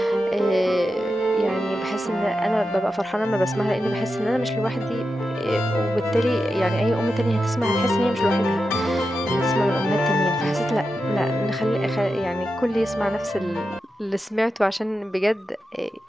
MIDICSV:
0, 0, Header, 1, 5, 480
1, 0, Start_track
1, 0, Tempo, 549954
1, 814, Time_signature, 2, 2, 24, 8
1, 1302, Tempo, 575264
1, 3702, Tempo, 539084
1, 6102, Tempo, 550459
1, 8022, Tempo, 566038
1, 8982, Tempo, 591133
1, 10422, Tempo, 556070
1, 11820, End_track
2, 0, Start_track
2, 0, Title_t, "Violin"
2, 0, Program_c, 0, 40
2, 0, Note_on_c, 0, 79, 51
2, 96, Note_off_c, 0, 79, 0
2, 110, Note_on_c, 0, 79, 42
2, 338, Note_off_c, 0, 79, 0
2, 355, Note_on_c, 0, 76, 52
2, 579, Note_off_c, 0, 76, 0
2, 590, Note_on_c, 0, 76, 48
2, 817, Note_off_c, 0, 76, 0
2, 828, Note_on_c, 0, 77, 60
2, 1319, Note_on_c, 0, 82, 58
2, 1331, Note_off_c, 0, 77, 0
2, 1805, Note_on_c, 0, 81, 52
2, 1818, Note_off_c, 0, 82, 0
2, 2279, Note_off_c, 0, 81, 0
2, 2284, Note_on_c, 0, 74, 68
2, 2351, Note_off_c, 0, 74, 0
2, 2522, Note_on_c, 0, 72, 65
2, 2767, Note_on_c, 0, 81, 85
2, 2779, Note_off_c, 0, 72, 0
2, 2996, Note_on_c, 0, 79, 64
2, 3008, Note_off_c, 0, 81, 0
2, 3117, Note_off_c, 0, 79, 0
2, 3126, Note_on_c, 0, 81, 70
2, 3173, Note_off_c, 0, 81, 0
2, 3232, Note_on_c, 0, 79, 75
2, 3356, Note_on_c, 0, 76, 67
2, 3368, Note_off_c, 0, 79, 0
2, 3472, Note_on_c, 0, 77, 59
2, 3485, Note_off_c, 0, 76, 0
2, 3702, Note_off_c, 0, 77, 0
2, 3710, Note_on_c, 0, 76, 77
2, 3944, Note_off_c, 0, 76, 0
2, 3953, Note_on_c, 0, 79, 66
2, 4000, Note_off_c, 0, 79, 0
2, 4090, Note_on_c, 0, 77, 61
2, 4134, Note_off_c, 0, 77, 0
2, 4201, Note_on_c, 0, 71, 71
2, 4272, Note_off_c, 0, 71, 0
2, 4437, Note_on_c, 0, 69, 58
2, 4484, Note_off_c, 0, 69, 0
2, 4570, Note_on_c, 0, 74, 73
2, 4614, Note_off_c, 0, 74, 0
2, 4683, Note_on_c, 0, 77, 92
2, 4927, Note_on_c, 0, 76, 73
2, 4940, Note_off_c, 0, 77, 0
2, 5159, Note_off_c, 0, 76, 0
2, 5165, Note_on_c, 0, 76, 92
2, 5275, Note_off_c, 0, 76, 0
2, 5291, Note_on_c, 0, 72, 75
2, 5396, Note_on_c, 0, 74, 75
2, 5410, Note_off_c, 0, 72, 0
2, 5623, Note_off_c, 0, 74, 0
2, 5629, Note_on_c, 0, 72, 85
2, 5862, Note_on_c, 0, 76, 80
2, 5875, Note_off_c, 0, 72, 0
2, 5982, Note_off_c, 0, 76, 0
2, 6010, Note_on_c, 0, 74, 77
2, 6115, Note_on_c, 0, 72, 78
2, 6128, Note_off_c, 0, 74, 0
2, 6346, Note_off_c, 0, 72, 0
2, 6589, Note_on_c, 0, 84, 110
2, 6830, Note_on_c, 0, 82, 92
2, 6843, Note_off_c, 0, 84, 0
2, 7056, Note_off_c, 0, 82, 0
2, 7061, Note_on_c, 0, 82, 112
2, 7177, Note_off_c, 0, 82, 0
2, 7186, Note_on_c, 0, 79, 89
2, 7233, Note_off_c, 0, 79, 0
2, 7300, Note_on_c, 0, 81, 106
2, 7370, Note_off_c, 0, 81, 0
2, 7535, Note_on_c, 0, 86, 127
2, 7605, Note_off_c, 0, 86, 0
2, 7772, Note_on_c, 0, 84, 84
2, 7894, Note_off_c, 0, 84, 0
2, 7902, Note_on_c, 0, 86, 102
2, 8016, Note_off_c, 0, 86, 0
2, 8021, Note_on_c, 0, 84, 108
2, 8069, Note_off_c, 0, 84, 0
2, 8151, Note_on_c, 0, 81, 99
2, 8271, Note_on_c, 0, 82, 90
2, 8284, Note_off_c, 0, 81, 0
2, 8385, Note_off_c, 0, 82, 0
2, 8391, Note_on_c, 0, 79, 100
2, 8514, Note_on_c, 0, 81, 114
2, 8527, Note_off_c, 0, 79, 0
2, 8993, Note_on_c, 0, 79, 97
2, 9005, Note_off_c, 0, 81, 0
2, 9106, Note_off_c, 0, 79, 0
2, 9121, Note_on_c, 0, 77, 73
2, 9227, Note_on_c, 0, 76, 73
2, 9239, Note_off_c, 0, 77, 0
2, 9347, Note_on_c, 0, 74, 72
2, 9360, Note_off_c, 0, 76, 0
2, 9466, Note_on_c, 0, 76, 76
2, 9478, Note_off_c, 0, 74, 0
2, 10190, Note_off_c, 0, 76, 0
2, 10411, Note_on_c, 0, 81, 65
2, 10868, Note_off_c, 0, 81, 0
2, 10901, Note_on_c, 0, 79, 56
2, 11142, Note_on_c, 0, 77, 55
2, 11155, Note_off_c, 0, 79, 0
2, 11361, Note_off_c, 0, 77, 0
2, 11366, Note_on_c, 0, 76, 72
2, 11435, Note_off_c, 0, 76, 0
2, 11607, Note_on_c, 0, 74, 60
2, 11658, Note_off_c, 0, 74, 0
2, 11754, Note_on_c, 0, 77, 59
2, 11799, Note_off_c, 0, 77, 0
2, 11820, End_track
3, 0, Start_track
3, 0, Title_t, "Violin"
3, 0, Program_c, 1, 40
3, 0, Note_on_c, 1, 74, 49
3, 95, Note_off_c, 1, 74, 0
3, 111, Note_on_c, 1, 74, 42
3, 330, Note_off_c, 1, 74, 0
3, 336, Note_on_c, 1, 72, 46
3, 569, Note_off_c, 1, 72, 0
3, 585, Note_on_c, 1, 72, 50
3, 814, Note_off_c, 1, 72, 0
3, 823, Note_on_c, 1, 72, 55
3, 1273, Note_off_c, 1, 72, 0
3, 1310, Note_on_c, 1, 76, 62
3, 1784, Note_off_c, 1, 76, 0
3, 1799, Note_on_c, 1, 77, 55
3, 2581, Note_off_c, 1, 77, 0
3, 3014, Note_on_c, 1, 76, 43
3, 3241, Note_off_c, 1, 76, 0
3, 3245, Note_on_c, 1, 74, 45
3, 3472, Note_off_c, 1, 74, 0
3, 3479, Note_on_c, 1, 74, 40
3, 3701, Note_off_c, 1, 74, 0
3, 3950, Note_on_c, 1, 72, 43
3, 4424, Note_off_c, 1, 72, 0
3, 4434, Note_on_c, 1, 72, 45
3, 4653, Note_off_c, 1, 72, 0
3, 4658, Note_on_c, 1, 72, 48
3, 4897, Note_off_c, 1, 72, 0
3, 4902, Note_on_c, 1, 72, 51
3, 5137, Note_off_c, 1, 72, 0
3, 5142, Note_on_c, 1, 71, 51
3, 5369, Note_off_c, 1, 71, 0
3, 5375, Note_on_c, 1, 71, 50
3, 5601, Note_off_c, 1, 71, 0
3, 5606, Note_on_c, 1, 69, 56
3, 5829, Note_off_c, 1, 69, 0
3, 5835, Note_on_c, 1, 69, 51
3, 6316, Note_off_c, 1, 69, 0
3, 6332, Note_on_c, 1, 69, 61
3, 6567, Note_off_c, 1, 69, 0
3, 6572, Note_on_c, 1, 70, 65
3, 6697, Note_on_c, 1, 72, 62
3, 6710, Note_off_c, 1, 70, 0
3, 6815, Note_on_c, 1, 70, 61
3, 6828, Note_off_c, 1, 72, 0
3, 6946, Note_on_c, 1, 72, 60
3, 6959, Note_off_c, 1, 70, 0
3, 7055, Note_off_c, 1, 72, 0
3, 7060, Note_on_c, 1, 70, 67
3, 7187, Note_on_c, 1, 72, 58
3, 7200, Note_off_c, 1, 70, 0
3, 7312, Note_on_c, 1, 70, 70
3, 7325, Note_off_c, 1, 72, 0
3, 7429, Note_on_c, 1, 72, 65
3, 7442, Note_off_c, 1, 70, 0
3, 7544, Note_off_c, 1, 72, 0
3, 7563, Note_on_c, 1, 69, 76
3, 7678, Note_on_c, 1, 72, 68
3, 7691, Note_off_c, 1, 69, 0
3, 7803, Note_on_c, 1, 69, 63
3, 7816, Note_off_c, 1, 72, 0
3, 7928, Note_on_c, 1, 72, 54
3, 7941, Note_off_c, 1, 69, 0
3, 8031, Note_off_c, 1, 72, 0
3, 8036, Note_on_c, 1, 70, 62
3, 8151, Note_on_c, 1, 72, 59
3, 8164, Note_off_c, 1, 70, 0
3, 8271, Note_on_c, 1, 70, 64
3, 8284, Note_off_c, 1, 72, 0
3, 8392, Note_on_c, 1, 72, 62
3, 8405, Note_off_c, 1, 70, 0
3, 8493, Note_off_c, 1, 72, 0
3, 8498, Note_on_c, 1, 69, 71
3, 8625, Note_on_c, 1, 74, 64
3, 8638, Note_off_c, 1, 69, 0
3, 8757, Note_on_c, 1, 69, 55
3, 8770, Note_off_c, 1, 74, 0
3, 8864, Note_on_c, 1, 74, 53
3, 8876, Note_off_c, 1, 69, 0
3, 8978, Note_off_c, 1, 74, 0
3, 8983, Note_on_c, 1, 69, 54
3, 9105, Note_on_c, 1, 74, 48
3, 9117, Note_off_c, 1, 69, 0
3, 9233, Note_on_c, 1, 69, 52
3, 9245, Note_off_c, 1, 74, 0
3, 9357, Note_on_c, 1, 74, 49
3, 9369, Note_off_c, 1, 69, 0
3, 9471, Note_off_c, 1, 74, 0
3, 9475, Note_on_c, 1, 72, 52
3, 9602, Note_on_c, 1, 76, 46
3, 9615, Note_off_c, 1, 72, 0
3, 9723, Note_on_c, 1, 72, 41
3, 9735, Note_off_c, 1, 76, 0
3, 9836, Note_on_c, 1, 76, 44
3, 9848, Note_off_c, 1, 72, 0
3, 9953, Note_off_c, 1, 76, 0
3, 9959, Note_on_c, 1, 72, 48
3, 10078, Note_on_c, 1, 76, 40
3, 10090, Note_off_c, 1, 72, 0
3, 10182, Note_on_c, 1, 72, 47
3, 10194, Note_off_c, 1, 76, 0
3, 10305, Note_on_c, 1, 76, 43
3, 10317, Note_off_c, 1, 72, 0
3, 10422, Note_off_c, 1, 76, 0
3, 10664, Note_on_c, 1, 77, 39
3, 10778, Note_off_c, 1, 77, 0
3, 11143, Note_on_c, 1, 69, 42
3, 11257, Note_off_c, 1, 69, 0
3, 11618, Note_on_c, 1, 70, 48
3, 11731, Note_off_c, 1, 70, 0
3, 11820, End_track
4, 0, Start_track
4, 0, Title_t, "Viola"
4, 0, Program_c, 2, 41
4, 100, Note_on_c, 2, 55, 47
4, 170, Note_off_c, 2, 55, 0
4, 338, Note_on_c, 2, 60, 54
4, 408, Note_off_c, 2, 60, 0
4, 572, Note_on_c, 2, 60, 53
4, 642, Note_off_c, 2, 60, 0
4, 810, Note_on_c, 2, 57, 63
4, 1292, Note_on_c, 2, 60, 59
4, 1305, Note_off_c, 2, 57, 0
4, 1790, Note_on_c, 2, 53, 53
4, 1803, Note_off_c, 2, 60, 0
4, 2592, Note_off_c, 2, 53, 0
4, 2999, Note_on_c, 2, 67, 43
4, 3227, Note_off_c, 2, 67, 0
4, 3232, Note_on_c, 2, 67, 44
4, 3465, Note_off_c, 2, 67, 0
4, 3472, Note_on_c, 2, 67, 45
4, 3697, Note_off_c, 2, 67, 0
4, 3938, Note_on_c, 2, 64, 43
4, 4418, Note_off_c, 2, 64, 0
4, 4430, Note_on_c, 2, 64, 51
4, 4656, Note_off_c, 2, 64, 0
4, 4661, Note_on_c, 2, 64, 50
4, 4901, Note_off_c, 2, 64, 0
4, 4915, Note_on_c, 2, 64, 47
4, 5148, Note_off_c, 2, 64, 0
4, 5155, Note_on_c, 2, 64, 55
4, 5386, Note_off_c, 2, 64, 0
4, 5395, Note_on_c, 2, 64, 49
4, 5623, Note_off_c, 2, 64, 0
4, 5632, Note_on_c, 2, 64, 55
4, 5861, Note_off_c, 2, 64, 0
4, 5867, Note_on_c, 2, 64, 57
4, 6332, Note_off_c, 2, 64, 0
4, 6346, Note_on_c, 2, 64, 63
4, 6578, Note_off_c, 2, 64, 0
4, 6591, Note_on_c, 2, 67, 66
4, 6705, Note_on_c, 2, 64, 62
4, 6718, Note_off_c, 2, 67, 0
4, 6821, Note_on_c, 2, 67, 59
4, 6834, Note_off_c, 2, 64, 0
4, 6940, Note_on_c, 2, 64, 56
4, 6953, Note_off_c, 2, 67, 0
4, 7059, Note_off_c, 2, 64, 0
4, 7063, Note_on_c, 2, 67, 73
4, 7183, Note_on_c, 2, 64, 67
4, 7196, Note_off_c, 2, 67, 0
4, 7298, Note_on_c, 2, 67, 66
4, 7311, Note_off_c, 2, 64, 0
4, 7416, Note_on_c, 2, 64, 67
4, 7429, Note_off_c, 2, 67, 0
4, 7527, Note_off_c, 2, 64, 0
4, 7532, Note_on_c, 2, 60, 73
4, 7661, Note_on_c, 2, 65, 71
4, 7674, Note_off_c, 2, 60, 0
4, 7777, Note_on_c, 2, 60, 64
4, 7790, Note_off_c, 2, 65, 0
4, 7904, Note_on_c, 2, 65, 57
4, 7917, Note_off_c, 2, 60, 0
4, 8024, Note_off_c, 2, 65, 0
4, 8030, Note_on_c, 2, 67, 74
4, 8142, Note_on_c, 2, 64, 66
4, 8155, Note_off_c, 2, 67, 0
4, 8263, Note_on_c, 2, 67, 62
4, 8276, Note_off_c, 2, 64, 0
4, 8381, Note_on_c, 2, 64, 63
4, 8394, Note_off_c, 2, 67, 0
4, 8500, Note_off_c, 2, 64, 0
4, 8506, Note_on_c, 2, 62, 68
4, 8630, Note_on_c, 2, 65, 62
4, 8642, Note_off_c, 2, 62, 0
4, 8748, Note_on_c, 2, 62, 58
4, 8761, Note_off_c, 2, 65, 0
4, 8870, Note_on_c, 2, 65, 52
4, 8883, Note_off_c, 2, 62, 0
4, 8987, Note_off_c, 2, 65, 0
4, 8992, Note_on_c, 2, 62, 64
4, 9110, Note_on_c, 2, 65, 54
4, 9122, Note_off_c, 2, 62, 0
4, 9224, Note_on_c, 2, 62, 47
4, 9236, Note_off_c, 2, 65, 0
4, 9345, Note_on_c, 2, 65, 44
4, 9357, Note_off_c, 2, 62, 0
4, 9462, Note_off_c, 2, 65, 0
4, 9467, Note_on_c, 2, 64, 54
4, 9591, Note_on_c, 2, 67, 47
4, 9603, Note_off_c, 2, 64, 0
4, 9715, Note_on_c, 2, 64, 42
4, 9728, Note_off_c, 2, 67, 0
4, 9831, Note_on_c, 2, 67, 39
4, 9844, Note_off_c, 2, 64, 0
4, 9950, Note_off_c, 2, 67, 0
4, 9955, Note_on_c, 2, 64, 47
4, 10072, Note_on_c, 2, 67, 46
4, 10084, Note_off_c, 2, 64, 0
4, 10194, Note_on_c, 2, 64, 41
4, 10206, Note_off_c, 2, 67, 0
4, 10317, Note_on_c, 2, 67, 38
4, 10329, Note_off_c, 2, 64, 0
4, 10428, Note_off_c, 2, 67, 0
4, 10909, Note_on_c, 2, 74, 48
4, 11393, Note_on_c, 2, 72, 59
4, 11406, Note_off_c, 2, 74, 0
4, 11820, Note_off_c, 2, 72, 0
4, 11820, End_track
5, 0, Start_track
5, 0, Title_t, "Cello"
5, 0, Program_c, 3, 42
5, 0, Note_on_c, 3, 70, 73
5, 328, Note_off_c, 3, 70, 0
5, 334, Note_on_c, 3, 69, 69
5, 567, Note_off_c, 3, 69, 0
5, 572, Note_on_c, 3, 67, 64
5, 797, Note_off_c, 3, 67, 0
5, 802, Note_on_c, 3, 69, 84
5, 1293, Note_on_c, 3, 67, 71
5, 1306, Note_off_c, 3, 69, 0
5, 1787, Note_on_c, 3, 65, 61
5, 1800, Note_off_c, 3, 67, 0
5, 2520, Note_off_c, 3, 65, 0
5, 2761, Note_on_c, 3, 48, 58
5, 3180, Note_off_c, 3, 48, 0
5, 3234, Note_on_c, 3, 47, 56
5, 3647, Note_off_c, 3, 47, 0
5, 3698, Note_on_c, 3, 48, 62
5, 4128, Note_off_c, 3, 48, 0
5, 4182, Note_on_c, 3, 48, 61
5, 4612, Note_off_c, 3, 48, 0
5, 4666, Note_on_c, 3, 45, 66
5, 5091, Note_off_c, 3, 45, 0
5, 5155, Note_on_c, 3, 44, 64
5, 5571, Note_off_c, 3, 44, 0
5, 5624, Note_on_c, 3, 45, 73
5, 6045, Note_off_c, 3, 45, 0
5, 6111, Note_on_c, 3, 45, 74
5, 6527, Note_off_c, 3, 45, 0
5, 6584, Note_on_c, 3, 43, 85
5, 7003, Note_off_c, 3, 43, 0
5, 7061, Note_on_c, 3, 43, 78
5, 7484, Note_off_c, 3, 43, 0
5, 7538, Note_on_c, 3, 41, 87
5, 7965, Note_off_c, 3, 41, 0
5, 8028, Note_on_c, 3, 48, 76
5, 8446, Note_off_c, 3, 48, 0
5, 8507, Note_on_c, 3, 50, 86
5, 8928, Note_off_c, 3, 50, 0
5, 8988, Note_on_c, 3, 50, 69
5, 9409, Note_off_c, 3, 50, 0
5, 9466, Note_on_c, 3, 48, 68
5, 9894, Note_off_c, 3, 48, 0
5, 9955, Note_on_c, 3, 48, 61
5, 10371, Note_off_c, 3, 48, 0
5, 10431, Note_on_c, 3, 41, 48
5, 10832, Note_off_c, 3, 41, 0
5, 10910, Note_on_c, 3, 38, 47
5, 11310, Note_off_c, 3, 38, 0
5, 11392, Note_on_c, 3, 43, 55
5, 11785, Note_off_c, 3, 43, 0
5, 11820, End_track
0, 0, End_of_file